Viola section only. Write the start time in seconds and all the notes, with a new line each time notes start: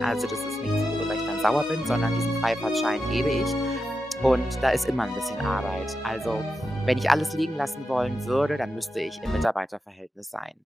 Already playing: G#4
1.03 B4
1.82 A#4
2.21 C#5
2.61 F#4
3.38 A#4
3.80 C#5
4.57 B4
5.00 D#5
5.38 C#5
5.78 E5
6.21 D#5
6.64 B4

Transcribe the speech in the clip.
Also das ist nichts, worüber ich dann sauer bin, sondern diesen Freifahrtschein gebe ich. Und da ist immer ein bisschen Arbeit. Also wenn ich alles liegen lassen wollen würde, dann müsste ich im Mitarbeiterverhältnis sein.